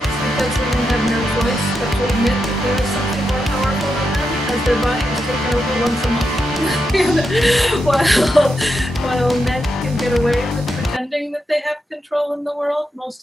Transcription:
<<
  \new Staff \with { instrumentName = "Distorted electric guitar" } { \clef bass \time 4/4 \key g \minor \tempo 4 = 175 <d a d'>8 <d a d'>8 <d a d'>8 <d a d'>8 <d a d'>8 <d a d'>8 <d a d'>8 <d a d'>8 | <g, d g>8 <g, d g>8 <g, d g>8 <g, d g>8 <g, d g>8 <g, d g>8 <g, d g>8 <g, d g>8 | <g, d g>8 <g, d g>8 <g, d g>8 <g, d g>8 <g, d g>8 <g, d g>8 <g, d g>8 <g, d g>8 | <d a d'>8 <d a d'>8 <d a d'>8 <d a d'>8 <d a d'>8 <d a d'>8 <d a d'>8 <d a d'>8 |
<d a d'>8 <d a d'>8 <d a d'>8 <d a d'>8 <d a d'>8 <d a d'>8 <d a d'>8 <d a d'>8 | r1 | r1 | r1 | }
  \new Staff \with { instrumentName = "Overdriven electric guitar" } { \clef bass \time 4/4 \key g \minor <d a d'>8 <d a d'>8 <d a d'>8 <d a d'>8 <d a d'>8 <d a d'>8 <d a d'>8 <d a d'>8 | <g, d g>8 <g, d g>8 <g, d g>8 <g, d g>8 <g, d g>8 <g, d g>8 <g, d g>8 <g, d g>8 | <g, d g>8 <g, d g>8 <g, d g>8 <g, d g>8 <g, d g>8 <g, d g>8 <g, d g>8 <g, d g>8 | <d a d'>8 <d a d'>8 <d a d'>8 <d a d'>8 <d a d'>8 <d a d'>8 <d a d'>8 <d a d'>8 |
<d a d'>8 <d a d'>8 <d a d'>8 <d a d'>8 <d a d'>8 <d a d'>8 <d a d'>8 <d a d'>8 | r1 | r1 | r1 | }
  \new Staff \with { instrumentName = "Distorted electric guitar" } { \clef bass \time 4/4 \key g \minor <d f a d'>8 <d f a d'>8 <d f a d'>8 <d f a d'>8 <d f a d'>8 <d f a d'>8 <d f a d'>8 <d f a d'>8 | <g, d g bes d'>8 <g, d g bes d'>8 <g, d g bes d'>8 <g, d g bes d'>8 <g, d g bes d'>8 <g, d g bes d'>8 <g, d g bes d'>8 <g, d g bes d'>8 | <g, d g bes d'>8 <g, d g bes d'>8 <g, d g bes d'>8 <g, d g bes d'>8 <g, d g bes d'>8 <g, d g bes d'>8 <g, d g bes d'>8 <g, d g bes d'>8 | <d f a d'>8 <d f a d'>8 <d f a d'>8 <d f a d'>8 <d f a d'>8 <d f a d'>8 <d f a d'>8 <d f a d'>8 |
<d f a d'>8 <d f a d'>8 <d f a d'>8 <d f a d'>8 <d f a d'>8 <d f a d'>8 <d f a d'>8 <d f a d'>8 | <f, c f>8 <f, c>8 <f, c>8 <f, c>8 <f, c f>8 <f, c>8 <f, c>8 <f, c>8 | <f, c f>8 <f, c>8 <f, c>8 <f, c>8 <f, c f>8 <f, c>8 <f, c>8 <f, c>8 | <g, d g>8 <g, d>8 <g, d>8 <g, d>8 <g, d g>8 <g, d>8 <g, d>8 <bes, f bes>8 | }
  \new Staff \with { instrumentName = "Picked electric bass" } { \clef bass \time 4/4 \key g \minor d,8 d,8 d,8 d,8 d,8 d,8 d,8 fis,,8 | g,,8 g,,8 g,,8 g,,8 g,,8 g,,8 g,,8 g,,8 | g,,8 g,,8 g,,8 g,,8 g,,8 g,,8 g,,8 g,,8 | d,8 d,8 d,8 d,8 d,8 d,8 d,8 d,8 |
d,8 d,8 d,8 d,8 d,8 d,8 d,8 d,8 | f,,8 f,,8 f,,8 c,8 f,,4 ees,8 f,,8 | f,,4 f,,8 f,,8 f,,8 f,,8 fis,,4 | g,,8 g,,8 g,,8 d,8 g,,4 f,8 bes,,8 | }
  \new DrumStaff \with { instrumentName = "Drums" } \drummode { \time 4/4 <hho bd>4 <hho sn>8 bd8 <hho bd>8 bd8 <hho sn>4 | <cymc bd>4 <hho sn>8 bd8 <hho bd>8 bd8 <hho sn>4 | <hho bd>4 <hho sn>8 bd8 <hho bd>8 bd8 <hho sn>4 | <hho bd>4 <hho sn>8 bd8 <hho bd>8 bd8 <hho sn>4 |
<hho bd>4 <hho sn>8 bd8 <hho bd>8 bd8 <hho sn>4 | <cymc bd>8 hho8 <hho sn>8 <hho bd>8 <hho bd>8 hho8 <hho sn>8 <hho bd>8 | <hho bd>8 hho8 <hho sn>8 <hho bd>8 <hho bd>8 hho8 <hho sn>8 <hho bd>8 | <hho bd>8 hho8 <hho sn>8 <hho bd>8 <hho bd>8 hho8 <hho sn>8 <hho bd>8 | }
>>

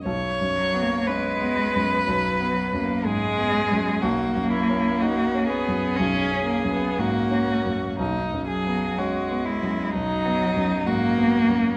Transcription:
<<
  \new Staff \with { instrumentName = "Violin" } { \time 4/4 \key b \major \tempo 4 = 61 cis''4 b'2 gis'4 | fis'8 e'8 fis'8 gis'4. fis'4 | dis'8 gis'8 fis'8 e'8 dis'4 fis'4 | }
  \new Staff \with { instrumentName = "Cello" } { \time 4/4 \key b \major r8 fis16 ais16 gis4 fis8. ais16 gis4 | ais4. b8 cis'8 ais16 b16 ais4 | r8 fis8 gis4 fis4 ais4 | }
  \new Staff \with { instrumentName = "Grand piano" } { \clef bass \time 4/4 \key b \major \tuplet 3/2 { b,,8 fis,8 b8 cis'8 b8 fis,8 b,,8 b8 fis,8 gis,8 b8 fis,8 } | \tuplet 3/2 { b,,8 fis,8 cis'8 dis'8 cis'8 fis,8 b,,8 cis'8 fis,8 gis,8 cis'8 fis,8 } | \tuplet 3/2 { b,,8 fis,8 b8 cis'8 b8 fis,8 b,,8 b8 fis,8 gis,8 b8 fis,8 } | }
>>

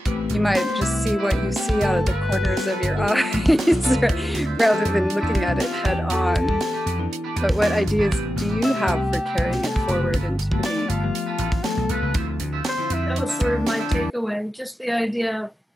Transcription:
<<
  \new Staff \with { instrumentName = "Alto saxophone" } { \time 4/4 \key d \dorian \tempo 4 = 119 r4 c''8 e'4. g'8 a'8 | b'2 r2 | r4 a'8 d'4. f'8 g'8 | a'2 r2 |
r4 e''8 g'4. a'8 b'8 | r4 d''8 f'4. a'8 b'8 | r4 c''8 e'8 d'2 | }
  \new Staff \with { instrumentName = "Clean electric guitar" } { \time 4/4 \key d \dorian <c' g' b'>8 r16 <c' g' b'>16 r16 <c' g' b'>16 <c' g' b'>16 r8 <c' g' b'>16 <c' g' b'>16 r8 <c' g' b'>16 <c' g' b'>16 r16 | <f' a' b'>8 r16 <f' a' b'>16 r16 <f' a' b'>16 <f' a' b'>16 r8 <f' a' b'>16 <f' a' b'>16 r8. <f' a' b'>16 <f' a' b'>16 | <f' c'' e''>8 r16 <f' c'' e''>16 r16 <f' c'' e''>16 <f' c'' e''>16 r8 <f' c'' e''>16 <f' c'' e''>16 r8 <f' c'' e''>16 <d' g' b'>16 r16 | <d' g' b'>8 r16 <d' g' b'>16 r16 <d' g' b'>16 <d' g' b'>16 r8 <d' g' b'>16 <d' g' b'>16 r16 <f' gis' d''>8 r16 <f' gis' d''>16 |
<c' g' b'>8 r16 <c' g' b'>16 r16 <c' g' b'>16 <c' g' b'>16 r8 <c' g' b'>16 <c' g' b'>16 r8 <c' g' b'>16 <c' g' b'>16 r16 | <f' a' b'>8 r16 <f' a' b'>16 r16 <f' a' b'>16 <f' a' b'>16 r8 <f' a' b'>16 <f' a' b'>16 r8. <f' a' b'>16 <f' a' b'>16 | <f' c'' e''>8 r16 <f' c'' e''>16 r16 <f' c'' e''>16 <f' c'' e''>16 r8 <f' c'' e''>16 <f' c'' e''>16 r8 <f' c'' e''>16 <g' b' d''>16 r16 | }
  \new Staff \with { instrumentName = "FM electric piano" } { \time 4/4 \key d \dorian << { r1 | r2. <d'' f''>8 <b' d''>8~ | <b' d''>8 r2. r8 | r1 |
r1 | r1 | r1 | } \\ { <a c' g' b'>8. r8 <a c' g' b'>8. r8 <a c' g' b'>8. r16 <a c' g' b'>8 | r8. <g b f' a'>8. r16 <g b f' a'>8. r4. | <c' d' e' f'>8. r8 <e c' d' g'>8. r8 <c' d' e' f'>8. r16 <e b d' f' g'>8~ | <e b d' f' g'>8 r16 <e b d' g'>8. r16 <e b d' e'>8. r8 <e gis d' f'>8. r16 |
<c a b g'>8. r8 <c a b g'>8. r8 <c a b g'>8. r16 <c a b g'>8 | r8. <f a b g'>8. r16 <f a b g'>8. r8 <f a b a'>8. r16 | <d f c' e'>8. r8 <d f c' e'>8. r8 <d f c' e'>8. r16 <d g b e'>8 | } >> }
  \new Staff \with { instrumentName = "Slap bass" } { \clef bass \time 4/4 \key d \dorian a,,8 a,,8 r8 c,8. r16 b,,8 r8 fis,,8 | g,,8 g,,8 r8 g,,8 r8 a,,8 r16 b,,16 c,16 cis,16 | d,8 d,8 r8 f,8 r16 e,16 r16 c,16 r8 e,8 | e,8 e,8 r8 f,8 r8 e,8 e,16 f,16 g,,16 gis,,16 |
a,,8 a,,8 r8 c,8. r16 b,,8 r8 fis,,8 | g,,8 g,,8 r8 g,,8 r8 a,,8 r16 b,,16 c,16 cis,16 | d,8 d,8 r8 f,8. r16 d,8 r8 e,8 | }
  \new DrumStaff \with { instrumentName = "Drums" } \drummode { \time 4/4 <hh bd>8 hh8 <hh sn>8 hh8 hh8 <hh bd>8 <hh sn>16 bd16 hh8 | <hh bd>8 hh16 bd16 <hh sn>8 hh8 hh8 hh16 <bd sn>16 <hh sn>8 hh8 | <hh bd>8 <hh sn>8 <hh sn>8 hh8 hh8 <hh bd>8 <hh sn>8 <hh bd>8 | hh8 <hh bd>16 bd16 <hh sn>8 hh8 hh8 hh16 <bd sn>16 <hh sn>8 hh8 |
<hh bd>8 <hh sn>8 <hh sn>8 hh8 hh8 <hh bd>16 sn16 <hh sn>16 bd16 hh8 | <hh bd>8 hh16 bd16 <hh sn>8 hh8 hh8 hh16 <bd sn>16 <hh sn>8 hh8 | <hh bd>8 hh8 <hh sn>8 hh8 hh8 <hh bd>8 <hh sn>8 <hh bd>8 | }
>>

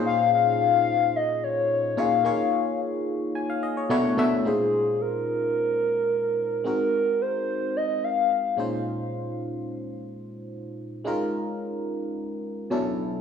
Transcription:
<<
  \new Staff \with { instrumentName = "Soft synth lead" } { \time 4/4 \key bes \minor \tempo 4 = 109 f''8 f''4. ees''8 des''4 f''8~ | f''4 r2. | aes'4 bes'2. | bes'4 c''4 ees''8 f''4 r8 |
r1 | r1 | }
  \new Staff \with { instrumentName = "FM electric piano" } { \time 4/4 \key bes \minor << { r1 | r2 aes''16 f''16 ees''16 des''8 r8. | r1 | r1 |
r1 | r1 | } \\ { <bes, des' ees' f' aes' c''>4 r2 r8 <bes, des' ees' f' aes' des''>8 | <bes ees' f' aes' des''>4. r4. <b, a d' e' fis' cis''>8 <b, a d' e' fis' e''>8 | <bes, aes des' ees' f' c''>1 | <aes c' ees' ges' bes'>2.~ <aes c' ees' ges' bes'>8 <bes, aes des' ees' f' c''>8~ |
<bes, aes des' ees' f' c''>2.~ <bes, aes des' ees' f' c''>8 r8 | <aes des' ees' f' bes'>2. <b, fis cis' d' e' a'>4 | } >> }
>>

